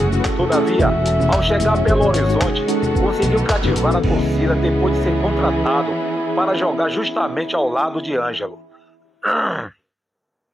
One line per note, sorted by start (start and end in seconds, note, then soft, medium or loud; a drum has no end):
0.00 0.18 F#1 loud
0.00 1.85 E3 medium
0.00 1.83 A3 medium
0.00 2.92 C#4 medium
0.00 1.83 F#4 medium
0.10 0.48 A3 medium
0.10 0.48 C#4 medium
0.10 0.49 E4 medium
0.10 0.19 F#4 loud
0.10 0.49 F#4 medium
0.10 0.50 G#4 loud
0.10 cabasa soft
0.19 0.27 B4 medium
0.25 0.38 A4 medium
0.25 0.81 A4 loud
0.25 kick medium
0.25 clap medium
0.25 cabasa soft
0.39 low conga medium
0.51 0.75 A3 loud
0.51 0.76 C#4 medium
0.51 0.65 C#4 medium
0.51 0.76 E4 medium
0.51 0.77 F#4 loud
0.51 0.77 G#4 loud
0.51 closed hi-hat medium
0.51 cabasa medium
0.66 0.73 E4 medium
0.66 cabasa soft
0.77 1.81 E1 medium
0.77 0.90 A3 medium
0.77 0.91 C#4 medium
0.77 0.91 E4 medium
0.77 0.91 F#4 medium
0.77 0.92 G#4 loud
0.77 1.87 E5 loud
0.77 kick loud
0.77 low conga medium
0.77 cabasa soft
0.93 1.00 F#4 loud
1.06 1.19 A4 medium
1.06 closed hi-hat medium
1.06 cabasa medium
1.19 1.30 A3 medium
1.19 1.31 C#4 medium
1.19 1.31 E4 medium
1.19 1.32 F#4 medium
1.19 1.32 G#4 loud
1.19 low conga medium
1.19 cabasa soft
1.33 1.46 C#4 medium
1.33 kick loud
1.33 clap loud
1.33 cabasa soft
1.47 1.54 E4 medium
1.59 1.84 A3 medium
1.59 1.84 C#4 medium
1.59 1.84 E4 medium
1.59 1.85 F#4 medium
1.59 1.85 G#4 medium
1.59 closed hi-hat medium
1.59 low conga medium
1.59 cabasa medium
1.74 1.81 F#4 loud
1.74 cabasa soft
1.86 2.35 G#1 loud
1.86 4.01 D#3 medium
1.86 2.05 G#3 medium
1.86 2.94 G#3 medium
1.86 2.06 C#4 medium
1.86 2.06 D#4 medium
1.86 4.02 F#4 medium
1.86 2.06 F#4 medium
1.86 2.00 G#4 medium
1.86 2.07 G#4 loud
1.86 2.38 C#5 loud
1.86 kick loud
1.86 cabasa soft
2.01 low conga medium
2.01 cabasa soft
2.14 2.27 C#4 medium
2.14 closed hi-hat medium
2.14 cabasa medium
2.27 2.65 G#3 medium
2.27 2.65 C#4 medium
2.27 2.35 D#4 medium
2.27 2.65 D#4 medium
2.27 2.66 F#4 medium
2.27 2.66 G#4 loud
2.27 cabasa soft
2.41 2.71 G#4 medium
2.41 kick medium
2.41 clap loud
2.41 low conga medium
2.41 cabasa soft
2.55 2.62 F#4 loud
2.67 2.91 G#3 loud
2.67 2.92 C#4 medium
2.67 2.92 D#4 loud
2.67 2.93 F#4 medium
2.67 2.81 G#4 medium
2.67 2.93 G#4 loud
2.67 3.50 A4 medium
2.67 closed hi-hat medium
2.67 cabasa medium
2.82 low conga medium
2.82 cabasa soft
2.94 4.02 A3 medium
2.94 3.07 B3 medium
2.94 4.02 B3 medium
2.94 3.08 B3 medium
2.94 3.07 C#4 medium
2.94 3.07 D#4 medium
2.94 3.08 F#4 medium
2.94 3.08 A4 medium
2.94 kick loud
2.94 cabasa soft
3.09 3.16 D#4 medium
3.22 3.41 B1 medium
3.22 3.30 B4 medium
3.22 closed hi-hat medium
3.22 low conga medium
3.22 cabasa medium
3.37 3.48 A4 medium
3.37 cabasa soft
3.49 kick loud
3.49 clap loud
3.49 cabasa soft
3.62 3.72 F#1 loud
3.62 4.00 B3 loud
3.62 4.00 C#4 medium
3.62 4.01 D#4 medium
3.62 4.01 F#4 medium
3.62 3.70 B4 medium
3.62 4.01 B4 loud
3.62 low conga medium
3.76 3.95 B1 loud
3.76 3.89 A4 loud
3.76 closed hi-hat loud
3.76 cabasa medium
3.91 cabasa soft
3.99 8.23 E3 medium
3.99 8.26 B3 medium
4.03 5.62 C#2 loud
4.03 8.29 E3 medium
4.03 4.29 B3 medium
4.03 8.29 B3 medium
4.03 8.29 C#4 medium
4.03 8.29 E4 medium
4.03 8.29 G#4 medium
4.03 8.31 D#5 medium
4.03 kick loud
4.03 crash medium
4.08 8.33 G#4 loud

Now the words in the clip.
Todavia, ao chegar a Belo Horizonte, conseguiu cativar a torcida depois de ser contratado para jogar justamente ao lado de Ângelo.